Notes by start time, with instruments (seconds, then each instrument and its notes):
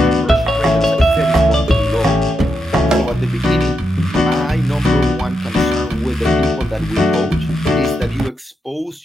Already playing: upright bass D2, upright piano B3 D4 F#4
0.11 short guiro
0.29 upright bass A1, clean electric guitar E5, bombo low, cowbell, long guiro
0.46 clean electric guitar C#5, bombo rim
0.63 upright piano A3 C#4 E4, bombo rim, high conga, short guiro
0.81 clean electric guitar C#5, short guiro
0.98 upright bass E2, clean electric guitar E5, bombo low, cowbell, long guiro
1.17 high conga
1.34 upright bass C#2, upright piano A3 C#4 E4, bombo rim, high conga, short guiro
1.51 clean electric guitar D5, short guiro
1.68 upright bass A1, clean electric guitar C#5, bombo low, cowbell, long guiro
2.04 upright piano A3 C#4 G4, bombo rim, high conga, short guiro
2.22 short guiro
2.39 upright bass E2, bombo low, cowbell, low conga, high timbale, long guiro
2.73 upright bass C#2, upright piano A3 C#4 E4, bombo rim, high conga, low conga, low timbale, short guiro
2.91 low timbale, short guiro
3.08 upright bass B1, high timbale, long guiro
3.44 upright piano B3 D4 F#4, high conga, high timbale, short guiro
3.61 high timbale, short guiro
3.78 upright bass F#2, high timbale, long guiro
3.98 high conga
4.14 upright bass D2, upright piano B3 D4 F#4, high conga, high timbale, low timbale, short guiro
4.32 high timbale, short guiro
4.49 upright bass B1, high timbale, long guiro
4.85 upright piano B3 D4 F#4, high conga, high timbale, short guiro
5.02 high timbale, short guiro
5.19 upright bass F#2, high timbale, long guiro
5.54 upright bass D2, upright piano B3 D4 F#4, high conga, high timbale, short guiro
5.72 high timbale, short guiro
5.90 upright bass D2, high timbale, long guiro
6.25 upright piano A3 D4 F#4, high conga, high timbale, short guiro
6.43 high timbale, short guiro
6.61 upright bass A1, high timbale, long guiro
6.79 high conga
6.96 upright bass F#2, upright piano A3 D4 F#4, high conga, high timbale, low timbale, short guiro
7.13 high timbale, short guiro
7.31 upright bass D2, high conga, high timbale, long guiro
7.49 high conga
7.65 upright piano A3 D4 F#4, low conga, high timbale, short guiro
7.83 high timbale, short guiro
8.02 upright bass A1, high timbale, long guiro
8.20 low conga